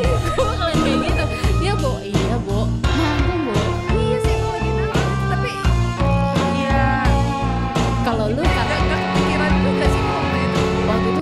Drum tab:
CC |--------|x-------|--------|--------|
HH |oooooooo|--o-o-o-|o-o-o-o-|o-o-o-o-|
SD |--o---o-|--o---o-|--o---o-|--o---o-|
BD |o--oo---|oo-oo---|oo-oo---|oo-oo---|